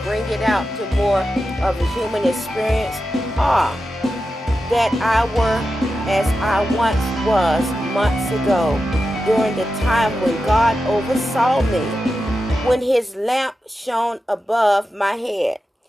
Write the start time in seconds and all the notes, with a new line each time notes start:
Already playing: C2
0.03 C3 G3 C4 C5, open hi-hat
0.25 C3 G3 C4
0.47 C3 G3 C4 E5, snare, open hi-hat
0.70 C3 G3 C4
0.91 C2 C3 G3 C4 E5, kick, open hi-hat
1.13 C2 C3 G3 C4 F#5
1.36 C3 G3 C4 G5, snare, open hi-hat
1.58 C2 C3 G3 C4, kick
1.80 G1 G2 D3 G3 B5, kick, open hi-hat
2.03 G2 D3 G3 A5
2.24 G2 D3 G3, snare, open hi-hat
2.47 G2 D3 G3 G5
2.68 G1 G2 D3 G3 F#5, kick, open hi-hat
2.92 G2 D3 G3 E5
3.14 G2 D3 G3, snare, open hi-hat
3.36 F1 F2 C3 F3 F5, kick
3.59 F2 C3 F3 F5, open hi-hat
3.81 F2 C3 F3
4.03 F2 C3 F3 A5, snare, open hi-hat
4.27 F2 C3 F3
4.47 F1 F2 C3, kick, open hi-hat
4.51 F3 A5
4.70 F1 F2 C3 F3 B5
4.92 F2 C3 F3 C6, snare, open hi-hat
5.14 A1 F2 C3 F3, kick
5.36 D1 D2 A2 D3 B5, kick, crash
5.60 D2 A2 D3 A5
5.81 D2 A2 D3, snare, open hi-hat
6.05 D2 A2 D3 F#5
6.25 D1 D2 A2 D3 E5, kick, open hi-hat
6.50 D2 A2 D3 D5
6.70 D2 A2 D3, snare, open hi-hat
6.92 C2 C3 G3 C4, kick, crash
7.16 C3 G3 C4 B5
7.37 C3 G3 C4 A5
7.59 C3 G3 C4, snare, open hi-hat
7.81 C3 G3 C4 G5
8.03 C2 C3 G3 C4 F#5, kick, open hi-hat
8.25 C2 C3 G3 C4 E5
8.48 C3 G3 C4, snare, open hi-hat
8.70 D2 C3 G3 C4, kick
8.92 G1 G2 D3 G3 G5, kick, open hi-hat
9.13 G2 F#5
9.18 D3 G3
9.37 G2 D3 G3, snare, open hi-hat
9.57 G2 D3 G3 E5
9.79 G1 G2 D3 D5, kick, open hi-hat
9.83 G3
10.01 G2 D3 G3 B4
10.26 G2 D3 G3, snare, open hi-hat
10.46 F1 F2 D5, kick, crash
10.51 C3 F3
10.69 F2 C3 F3 C5
10.94 F2 C3 F3
11.14 F2 C3 C5, snare, open hi-hat
11.19 F3
11.36 F2 C3 F3 C#5
11.60 A1 A2 E3 A3, kick, open hi-hat
11.82 A1 A2 E3 A3
11.98 B4
12.05 A2 E3 A3, snare, open hi-hat
12.27 A1 A2 E3 A3, kick
12.49 D1 D2 A2 D3 A3 E4 D5, kick, crash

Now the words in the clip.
bring it out to more of a human experience. Ah, that I were as I once was months ago during the time when God oversaw me, when his lamp shone above my head,